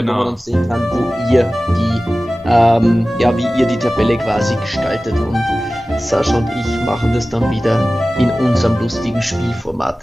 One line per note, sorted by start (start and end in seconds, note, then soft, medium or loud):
0.51 0.68 F2 medium
0.51 0.62 C3 medium
0.51 0.62 F3 medium
0.51 0.62 A3 medium
0.51 0.62 C4 medium
0.51 0.62 F4 medium
0.51 0.62 C5 soft
0.51 0.62 C5 medium
0.73 1.12 D5 medium
0.73 1.08 D5 medium
0.91 1.07 C2 soft
0.91 1.08 C3 soft
0.91 1.08 F3 soft
0.91 1.08 A3 soft
0.91 1.08 C4 medium
0.91 1.08 F4 medium
1.11 1.50 E5 medium
1.11 1.47 E5 medium
1.29 1.45 F2 soft
1.29 1.47 C3 soft
1.29 1.47 F3 soft
1.29 1.47 A3 soft
1.29 1.47 C4 medium
1.29 1.47 F4 medium
1.50 1.85 D5 medium
1.50 1.89 D5 medium
1.67 1.84 F2 medium
1.67 1.77 D3 medium
1.67 1.77 A3 medium
1.67 1.77 D4 medium
1.67 1.77 F4 medium
1.88 2.05 F5 medium
1.88 2.08 F5 medium
2.06 2.22 F2 soft
2.06 2.23 D3 soft
2.06 2.23 A3 medium
2.06 2.23 D4 soft
2.06 2.23 F4 medium
2.06 2.24 D5 medium
2.06 2.25 D5 medium
2.27 2.35 E5 medium
2.27 2.36 E5 medium
2.44 2.60 F2 soft
2.44 2.61 D3 soft
2.44 2.61 A3 soft
2.44 2.61 D4 medium
2.44 2.61 F4 medium
2.44 2.72 F5 medium
2.82 2.98 A#1 medium
2.82 2.91 F3 medium
2.82 2.91 A#3 medium
2.82 2.91 C#4 medium
2.82 2.91 F4 medium
2.82 2.92 C5 medium
2.82 2.93 C5 medium
3.04 3.38 C#5 medium
3.04 3.39 C#5 medium
3.20 3.37 F1 soft
3.20 3.37 F3 soft
3.20 3.37 A#3 medium
3.20 3.37 C#4 soft
3.20 3.37 F4 medium
3.20 3.37 C5 medium
3.42 3.76 E5 medium
3.42 3.77 E5 medium
3.58 3.74 A#1 soft
3.58 3.75 F3 soft
3.58 3.76 A#3 soft
3.58 3.76 C#4 medium
3.58 3.76 F4 medium
3.58 3.76 C5 medium
3.79 4.14 D5 medium
3.79 4.15 D5 medium
3.96 4.13 C2 medium
3.96 4.05 C3 medium
3.96 4.06 E3 medium
3.96 4.05 G3 medium
3.96 4.05 C4 medium
3.96 4.06 E4 medium
4.18 4.35 E5 medium
4.18 4.37 E5 medium
4.34 4.51 G1 soft
4.34 4.51 C3 soft
4.34 4.51 E3 medium
4.34 4.52 G3 medium
4.34 4.52 C4 soft
4.34 4.52 E4 medium
4.34 4.54 C5 medium
4.38 4.55 C5 medium
4.56 4.64 D5 medium
4.72 4.89 C2 soft
4.72 4.90 C3 soft
4.72 4.90 E3 soft
4.72 4.90 G3 soft
4.72 4.90 C4 soft
4.72 4.90 E4 medium
4.72 5.01 E5 medium
5.11 5.28 D2 medium
5.11 5.20 D3 medium
5.11 5.20 A3 medium
5.11 5.21 D4 medium
5.11 5.21 F4 medium
5.11 5.21 D5 medium
5.15 5.23 D5 medium
5.32 5.67 G5 medium
5.32 5.68 G5 medium
5.48 5.66 A1 soft
5.48 5.66 D3 soft
5.48 5.66 A3 soft
5.48 5.67 D4 soft
5.48 5.67 F4 medium
5.70 5.78 F5 medium
5.70 5.79 F5 medium
5.87 6.04 D2 soft
5.87 6.05 D3 soft
5.87 6.05 A3 medium
5.87 6.05 D4 medium
5.87 6.05 F4 medium
5.87 5.97 E5 medium
5.87 5.98 E5 medium
6.09 6.26 D5 medium
6.09 6.28 D5 medium
6.25 6.42 D2 medium
6.25 6.35 D3 medium
6.25 6.35 A#3 medium
6.25 6.35 D4 medium
6.25 6.35 F4 medium
6.25 6.36 G5 medium
6.25 6.37 G5 medium
6.45 7.17 F5 medium
6.45 7.19 F5 medium
6.64 6.80 D2 soft
6.64 6.81 D3 soft
6.64 6.81 A#3 medium
6.64 6.81 D4 medium
6.64 6.81 F4 medium
7.02 7.18 D2 soft
7.02 7.19 D3 soft
7.02 7.19 A#3 medium
7.02 7.19 D4 medium
7.02 7.19 F4 medium
7.40 7.56 C2 medium
7.40 7.49 C3 medium
7.40 7.49 E3 medium
7.40 7.49 G3 medium
7.40 7.50 C4 medium
7.40 7.50 E4 medium
7.40 7.49 C5 medium
7.40 7.51 C5 medium
7.60 7.95 D5 medium
7.60 8.00 D5 medium
7.77 7.94 G1 soft
7.77 7.95 C3 medium
7.77 7.95 E3 medium
7.77 7.95 G3 medium
7.77 7.95 C4 medium
7.77 7.95 E4 medium
7.97 8.33 E5 medium
7.97 8.38 E5 medium
8.15 8.33 C2 soft
8.15 8.33 C3 soft
8.15 8.33 E3 soft
8.15 8.33 G3 medium
8.15 8.33 C4 medium
8.15 8.33 E4 medium
8.35 8.71 D5 medium
8.35 8.76 D5 medium
8.54 8.70 F2 medium
8.54 8.63 C3 medium
8.54 8.63 F3 medium
8.54 8.63 A3 medium
8.54 8.63 C4 medium
8.54 8.63 F4 medium
8.74 8.83 C5 medium
8.92 9.08 C2 soft
8.92 9.09 C3 soft
8.92 9.09 F3 soft
8.92 9.09 A3 medium
8.92 9.09 C4 soft
8.92 9.10 F4 medium
8.92 9.03 D5 medium
9.14 9.22 E5 soft
9.14 9.22 E5 medium
9.30 9.47 F2 soft
9.30 9.48 C3 soft
9.30 9.48 F3 soft
9.30 9.48 A3 soft
9.30 9.48 C4 soft
9.30 9.48 F4 soft
9.30 9.59 F5 soft
9.30 9.59 F5 medium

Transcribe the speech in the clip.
genau. wo man dann sehen kann, wo ihr die ähm, ja, wie ihr die Tabelle quasi gestaltet und Sascha und ich machen das dann wieder in unserem lustigen Spielformat.